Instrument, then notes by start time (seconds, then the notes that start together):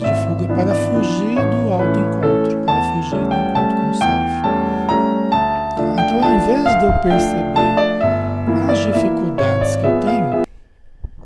grand piano
0.04 G#1 E5
0.49 E3 B3 D4
0.71 D5
0.94 E3 B3 D4
1.36 A1 C#5
1.79 E3 A3 C#4 B4
2.23 E3 A3 C#4 A4
2.68 E2 A5
3.12 G3 A3 C#4
3.31 G5
3.55 G3 A3 C#4 A5
4.01 E2 G5
4.44 G3 A3 C#4 A5
4.89 G3 A3 C#4 A#5
5.32 D2 A5
5.76 F3 A3 D4
5.98 G5
6.22 F3 A3 D4 A5
6.66 D2 F5
7.10 F3 A3 D4 G5
7.56 F3 A3 D4 A5
7.77 D5
8.01 G1 E5
8.47 E3 A#3 E4
8.69 D5
8.93 E3 A#3 E4 E5
9.38 G#1 C#5
9.61 D5
9.84 F3 B3 G#4 E5
10.07 F5
10.32 F3 B3 G#4 E5